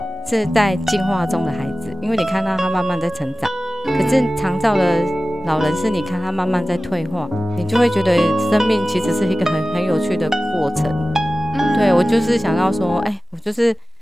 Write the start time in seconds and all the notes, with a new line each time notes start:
Already playing: F#2 B3 C#4 D#4 C#5 D#5
0.00 F#5
0.44 E2
0.88 F#5
1.28 G#3 B3 E4
2.18 E5
2.59 C#5
3.45 B4
3.87 D2 A4
4.72 F#3 A3 D4 A4
5.58 F#2 B4
6.45 F#3 B3 C#4
7.31 G#2
7.75 B4
8.16 G#3 B3 D#4 C#5
8.60 B4
9.03 G#3 B3 D#4
9.46 D#5
9.89 G#3 B3 D#4
10.32 F#5
10.75 D#2
11.16 G#5
11.59 G#3 B3 D#4 G#5
12.46 G#3 B3 D#4
12.89 G#5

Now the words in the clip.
是在进化中的孩子，因为你看到他慢慢在成长。可是长照的老人是你看他慢慢在退化，你就会觉得生命其实是一个很很有趣的过程。嗯，对，我就是想到说，哎，我就是